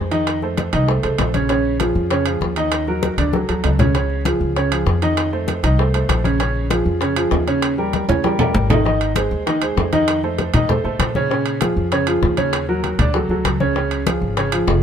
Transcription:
Already playing: F2
0.11 D#3 D#4 D#5, high conga, high timbale
0.27 high bongo, high conga, high timbale
0.42 A3 A4 C5, high bongo, high conga
0.57 high bongo, high conga, high timbale
0.73 C2 D#3 D#4 D#5, high bongo, high conga, high timbale
0.88 A3 A4 C5, high bongo, high conga
1.03 C2 A3 A4 C5, high conga, high timbale
1.18 A#1, high bongo, low bongo, high conga, high timbale, low timbale
1.34 C#3 C#4 C#5, high bongo, high conga, high timbale
1.49 C#3 C#4 C#5, high bongo, high conga, high timbale
1.65 high conga
1.80 F3 F4 G#4, high bongo, high conga, high timbale
1.95 F2, high conga
2.10 C#3 C#4 C#5, high bongo, high conga, high timbale
2.26 F3 F4 G#4, high conga, high timbale
2.41 D#2, high bongo, low bongo, high conga
2.56 D#3 D#4 D#5, high conga, high timbale
2.72 high bongo, high conga, high timbale
2.87 F#3 F#4 A#4, high bongo, high conga
3.03 high bongo, high conga, high timbale
3.18 D2 D3 D4 D5, high conga, high timbale
3.33 F#3 F#4 A4, high bongo, high conga
3.49 D2 F#3 F#4 A4, high timbale
3.64 C#2, low bongo, high timbale, low timbale
3.79 C#3 C#4 C#5, low bongo, low conga, high timbale
3.95 C#3 C#4 C#5, high bongo, high conga, high timbale
4.10 high conga
4.25 F3 F4 G#4, high bongo, high conga, high timbale
4.41 C#2, high conga
4.56 C#3 C#4 C#5, high bongo, high conga, high timbale
4.71 F3 F4 G#4, high conga, high timbale
4.86 F2, high bongo, low bongo, high conga
5.02 D#3 D#4 D#5, high timbale
5.17 high bongo, high conga, high timbale
5.33 A3 A4 C5, high bongo, high conga
5.48 high bongo, high conga, high timbale
5.63 C2 D#3 D#4 D#5, high bongo, high conga, high timbale
5.79 A3 A4 C5, high bongo, high conga
5.94 A3 A4 C5, high timbale
6.09 A#1, high bongo, low bongo, high conga, high timbale
6.24 C#3 C#4 C#5, high bongo, high conga, high timbale
6.40 C#3 C#4 C#5, high bongo, high conga, high timbale
6.56 high conga
6.70 F3 F4 G#4, high bongo, high conga, high timbale
6.85 F2, high conga
7.01 C#3 C#4 C#5, high bongo, high conga, high timbale
7.16 F3 F4 G#4, high conga, high timbale
7.31 D#2, high bongo, low bongo, high conga, low timbale
7.47 C#3 C#4 C#5, high conga, high timbale
7.62 high bongo, high conga, high timbale
7.78 G3 G4 A#4, high bongo, high conga
7.93 high bongo, high conga, high timbale
8.08 D#2 C#3 C#4 C#5, low conga, high timbale
8.24 G3 G4 A#4, high bongo, high conga, high timbale
8.39 G3 G4 A#4, high bongo, low conga, low timbale
8.54 G#1, high bongo, low conga
8.70 D#3 D#4 D#5, low bongo, low conga, low timbale
8.85 D#3 D#4 D#5, high bongo, high conga
9.01 high conga, high timbale
9.16 G#3 G#4 C5, high bongo, high conga, high timbale
9.31 D#2, high conga
9.46 D#3 D#4 D#5, high bongo, high conga, high timbale
9.62 G#3 G#4 C5, high conga, high timbale
9.77 F2, high bongo, low bongo, high conga, low timbale
9.93 D#3 D#4 D#5, high conga, high timbale
10.08 high bongo, high conga, high timbale
10.23 A3 A4 C5, high conga
10.38 high bongo, high conga, high timbale
10.54 A2 D#3 D#4 D#5, high bongo, high conga, low conga, high timbale
10.69 A3 A4 C5, high bongo, high conga, low conga
10.84 A2 A3 A4 C5, high bongo, high conga
10.99 A#2, high bongo, low bongo, high conga, high timbale
11.15 C#3 C#4 C#5, high bongo, high conga
11.30 C#3 C#4 C#5, high bongo, high conga
11.46 high conga, high timbale
11.61 F3 F4 G#4, high bongo, high conga, high timbale
11.76 F2, high conga
11.92 C#3 C#4 C#5, high bongo, high conga, high timbale
12.07 F3 F4 G#4, high conga, high timbale
12.22 D#2, high bongo, low bongo, high conga
12.37 C#3 C#4 C#5, high conga, high timbale
12.53 high bongo, high conga, high timbale
12.69 F#3 F#4 A#4, high conga
12.84 high bongo, high conga, high timbale
12.98 D2 D3 D4 D5, high bongo, high conga, low conga, high timbale
13.14 F#3 F#4 A4, high bongo, high conga
13.29 D2 F#3 F#4 A4, high bongo, high conga
13.44 C#2, high bongo, low bongo, high conga, high timbale
13.60 C#3 C#4 C#5, high bongo, high conga
13.76 C#3 C#4 C#5, high bongo, high conga
13.91 high conga, high timbale
14.07 F3 F4 G#4, high bongo, high conga, high timbale
14.21 G#1, high conga
14.37 C#3 C#4 C#5, high bongo, high conga, high timbale
14.52 F3 F4 G#4, high conga, high timbale
14.67 F1, high bongo, low bongo, high conga, low timbale

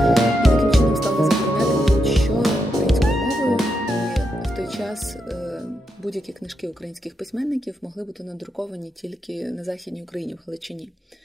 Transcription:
Already playing: C#3 G#3 C#4 F4 G#4 A#4 F5
0.04 A#1
0.16 A#2 F5, snare, clap, closed hi-hat, tambourine
0.45 D#2 C#3 C#4 D#4 F4 G#4 A#4 D#5, kick, closed hi-hat, tambourine
0.61 C#2
0.73 D#2 C#5, kick, closed hi-hat, tambourine
1.02 closed hi-hat, tambourine
1.18 D#3
1.30 snare, clap, closed hi-hat, tambourine
1.59 D#2 C#4 F4 G#4 A#4, open hi-hat, tambourine
1.75 C#4 F4 G#4 A#4
1.88 kick, closed hi-hat, tambourine
2.04 C#2
2.16 kick, closed hi-hat, tambourine
2.32 A#1
2.45 G#1, snare, clap, closed hi-hat, tambourine
2.73 G1 F3 A#3 C#4 F4 G4 A#4, closed hi-hat, tambourine
2.89 kick, closed hi-hat
3.02 A#5, kick, closed hi-hat
3.30 closed hi-hat, tambourine
3.46 G2 C#4 F4 G4 A#4
3.59 A#5, snare, clap, closed hi-hat, tambourine
3.87 A#2 G#5, open hi-hat, tambourine
4.16 G5, kick, closed hi-hat, tambourine
4.32 A#1
4.44 C#4 F4 G4 A4 F5, kick, closed hi-hat, tambourine
4.52 A#4
4.61 C2
4.68 E5
4.73 G2 F5, snare, clap, closed hi-hat, tambourine
5.02 F2 F5, kick, closed hi-hat, tambourine
5.18 A#1 E5
5.30 C2 C3 C4 E4 G4 A#4, kick, closed hi-hat, tambourine
5.59 closed hi-hat, tambourine
5.75 C3
5.87 snare, clap, closed hi-hat, tambourine
6.16 C2 C4 E4 G4 A#4, open hi-hat, tambourine
6.32 C4 E4 G4 A#4, closed hi-hat
6.44 C3, kick, closed hi-hat, tambourine
6.73 C3, kick, closed hi-hat, tambourine
6.89 G2
7.02 E2, snare, tambourine
7.18 D#2 E4 A#4
7.31 G4 C5, mid tom
7.46 E2 A#4 E5, floor tom

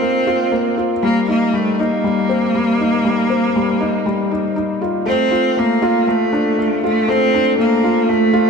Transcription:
Already playing: C4 D#4 F4
0.00 A#3
0.27 F4
0.52 A#3
0.78 F4
1.03 G3 A#3
1.28 A#3 D#4
1.53 G3 A3
1.79 A#3 D#4
2.04 G3
2.29 C4
2.55 G3
2.80 D#4
3.04 G3
3.30 C4
3.56 G3
3.80 D#4
4.06 G3
4.31 D#4
4.56 D#4
4.82 F4
5.06 A3 C4
5.31 F4
5.57 A3 A#3
5.82 F4
6.08 A3
6.33 D4
6.59 A3
6.84 A3 F4
7.08 A3 C4
7.34 D4
7.58 A3 A#3
7.84 F4
8.09 A3
8.34 F4

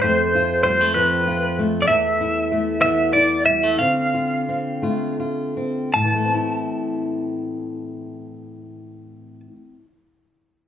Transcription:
0.02 F2 A3 C5
0.35 F4
0.63 G3 C5
0.81 A3
0.94 F3 C4 B4
1.27 F4
1.59 A3
1.82 D5
1.88 E2 A3 E5
2.21 E4
2.52 A3
2.82 E3 B3 E5
3.13 E4 D5
3.46 G3 E5
3.63 A3
3.79 D3 C4 F5
4.14 F4
4.49 C4
4.82 A3 F4
5.20 F4
5.57 C4
5.94 A2 A5
6.04 E3
6.14 A3
6.24 C4
6.34 E4

